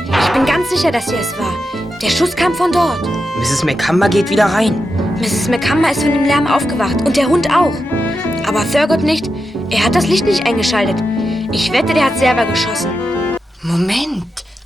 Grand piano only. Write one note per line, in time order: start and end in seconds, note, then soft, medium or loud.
0.04 0.08 F#2 soft
0.08 0.22 G1 medium
0.08 0.22 G2 medium
0.08 0.22 D3 soft
0.08 0.22 G3 soft
0.08 0.22 B3 soft
0.08 0.22 G4 medium
0.41 0.55 D2 soft
0.41 0.55 D3 soft
0.41 0.55 G3 soft
0.41 0.55 B3 soft
0.41 0.55 G4 soft
0.74 0.88 G1 soft
0.74 0.88 G2 soft
0.74 0.88 D3 soft
0.74 0.88 G3 soft
0.74 0.88 B3 soft
0.74 0.88 G4 soft
1.06 1.20 A1 medium
1.06 1.20 A2 medium
1.06 1.20 E3 soft
1.06 1.20 A3 soft
1.06 1.20 C4 soft
1.06 1.21 A4 medium
1.39 1.53 E1 soft
1.39 1.53 E2 soft
1.39 1.53 E3 soft
1.39 1.53 A3 soft
1.39 1.53 C4 soft
1.39 1.53 A4 soft
1.73 1.86 A1 soft
1.73 1.86 A2 soft
1.73 1.86 E3 soft
1.73 1.86 A3 soft
1.73 1.86 C4 soft
1.73 1.86 A4 soft
2.05 2.18 E2 medium
2.05 2.18 E3 medium
2.05 2.18 B3 soft
2.05 2.18 D4 soft
2.05 2.18 G#4 soft
2.37 2.51 B1 soft
2.37 2.51 B2 soft
2.37 2.51 E3 soft
2.37 2.51 B3 soft
2.37 2.51 D4 soft
2.37 2.51 G#4 soft
2.70 2.84 E2 soft
2.70 2.83 E3 soft
2.70 2.84 B3 soft
2.70 2.84 D4 soft
2.70 2.84 G#4 soft
2.90 2.94 F#1 soft
2.94 2.98 G1 soft
2.99 3.03 G#1 medium
2.99 3.16 A1 medium
2.99 3.16 A2 medium
2.99 3.16 E3 soft
2.99 3.16 A3 soft
2.99 3.16 C4 soft
2.99 3.16 A4 medium
3.34 3.49 E1 soft
3.34 3.48 E2 soft
3.34 3.48 E3 soft
3.34 3.49 A3 soft
3.34 3.48 C4 soft
3.34 3.49 A4 soft
3.68 3.82 A1 soft
3.68 3.82 A2 soft
3.68 3.82 E3 soft
3.68 3.82 A3 soft
3.68 3.82 C4 soft
3.68 3.82 A4 soft
4.01 4.15 A1 medium
4.01 4.15 A2 medium
4.01 4.15 E3 medium
4.01 4.15 A3 soft
4.01 4.15 C#4 soft
4.01 4.15 G#4 medium
4.33 4.47 E1 soft
4.33 4.47 E2 soft
4.33 4.47 E3 soft
4.33 4.47 A3 soft
4.33 4.47 C#4 soft
4.33 4.47 G#4 soft
4.67 4.80 A1 medium
4.67 4.80 A2 medium
4.67 4.80 E3 soft
4.67 4.80 A3 soft
4.67 4.80 C#4 soft
4.67 4.80 G#4 soft
4.87 4.91 F#1 soft
4.87 4.94 G1 medium
4.94 4.98 G#1 medium
4.98 5.12 A1 medium
4.98 5.12 A2 medium
4.98 5.12 E3 soft
4.98 5.12 A3 soft
4.98 5.12 C#4 medium
4.98 5.12 F#4 medium
5.30 5.44 A1 soft
5.30 5.44 A2 medium
5.30 5.44 E3 soft
5.30 5.44 A3 soft
5.30 5.45 C#4 soft
5.30 5.45 F#4 soft
5.64 5.77 A1 medium
5.64 5.77 A2 medium
5.64 5.77 E3 soft
5.64 5.77 A3 soft
5.64 5.77 C#4 soft
5.64 5.78 F#4 soft
5.96 6.10 D2 medium
5.96 6.10 D3 medium
5.96 6.10 F#3 medium
5.96 6.10 A3 medium
5.96 6.10 E4 medium
6.29 6.42 A1 soft
6.29 6.42 A2 soft
6.29 6.42 D3 soft
6.29 6.42 F#3 soft
6.29 6.42 A3 soft
6.29 6.42 E4 medium
6.61 6.75 D2 medium
6.61 6.75 D3 soft
6.61 6.75 F#3 soft
6.61 6.75 A3 soft
6.61 6.75 E4 soft
6.81 6.85 C#2 soft
6.85 6.89 D2 medium
6.89 6.93 D#2 medium
6.89 7.07 E2 medium
6.93 7.07 C#3 medium
6.93 7.07 E3 medium
6.93 7.07 A3 medium
6.93 7.07 E4 medium
7.26 7.40 E2 soft
7.26 7.40 C#3 soft
7.26 7.40 E3 soft
7.26 7.40 A3 soft
7.26 7.40 E4 soft
7.60 7.73 E2 soft
7.60 7.73 D3 soft
7.60 7.73 E3 medium
7.60 7.73 G#3 soft
7.60 7.73 B3 soft
7.60 7.73 E4 soft
7.91 8.05 A1 medium
7.91 8.05 A2 medium
7.91 8.05 C#3 medium
7.91 8.05 A3 soft
7.91 8.05 B3 medium
7.91 8.05 E4 medium
8.25 8.38 E1 medium
8.25 8.38 E2 soft
8.25 8.38 C#3 soft
8.25 8.38 A3 soft
8.25 8.38 B3 soft
8.25 8.38 E4 soft
8.57 8.71 A1 medium
8.57 8.71 A2 medium
8.57 8.71 C#3 soft
8.57 8.71 A3 soft
8.57 8.71 B3 soft
8.57 8.71 E4 medium
8.90 9.04 F#2 medium
8.90 9.04 C#3 medium
8.90 9.04 F#3 medium
8.90 9.04 A3 soft
8.90 9.04 F#4 medium
9.22 9.36 C#2 soft
9.22 9.36 C#3 soft
9.22 9.36 F#3 soft
9.22 9.36 A3 soft
9.22 9.36 F#4 soft
9.54 9.69 F#2 medium
9.54 9.68 C#3 soft
9.54 9.68 F#3 medium
9.54 9.69 A3 soft
9.54 9.69 F#4 medium
9.75 9.79 C#2 soft
9.75 9.83 D2 medium
9.84 9.87 D#2 medium
9.84 10.01 E2 medium
9.84 10.01 E3 medium
9.84 10.01 G#3 medium
9.84 10.01 B3 medium
9.84 10.01 G#4 medium
10.19 10.33 B1 soft
10.19 10.33 B2 medium
10.19 10.33 E3 soft
10.19 10.33 G#3 soft
10.19 10.33 B3 soft
10.19 10.34 G#4 medium
10.52 10.66 E2 medium
10.52 10.66 E3 medium
10.52 10.66 G#3 soft
10.52 10.66 B3 soft
10.52 10.66 G#4 medium
10.84 10.98 A1 medium
10.84 10.98 A2 medium
10.84 10.98 E3 medium
10.84 10.98 A3 medium
10.84 10.98 C#4 medium
10.84 10.98 G#4 medium
11.16 11.31 E1 soft
11.16 11.31 E2 soft
11.16 11.31 E3 soft
11.16 11.31 A3 soft
11.16 11.31 C#4 soft
11.16 11.31 G#4 soft
11.49 11.64 A1 medium
11.49 11.63 A2 medium
11.49 11.63 E3 soft
11.49 11.64 A3 soft
11.49 11.64 C#4 soft
11.49 11.64 G#4 soft
11.82 11.96 A1 medium
11.82 11.96 A2 medium
11.82 11.96 E3 medium
11.82 11.96 A3 soft
11.82 11.96 C4 soft
11.82 11.96 A4 medium
12.14 12.29 E1 soft
12.14 12.29 E2 soft
12.14 12.29 E3 soft
12.14 12.29 A3 soft
12.14 12.29 C4 soft
12.14 12.29 A4 soft
12.48 12.62 A1 soft
12.48 12.62 A2 soft
12.48 12.62 E3 soft
12.48 12.62 A3 soft
12.48 12.62 C4 soft
12.48 12.62 A4 soft
12.80 12.94 F2 medium
12.80 12.94 F3 medium
12.80 12.94 A3 soft
12.80 12.94 C4 soft
12.80 12.94 A4 soft
13.14 13.28 C2 soft
13.14 13.28 C3 soft
13.14 13.28 F3 soft
13.14 13.28 A3 soft
13.14 13.28 C4 soft
13.14 13.28 A4 soft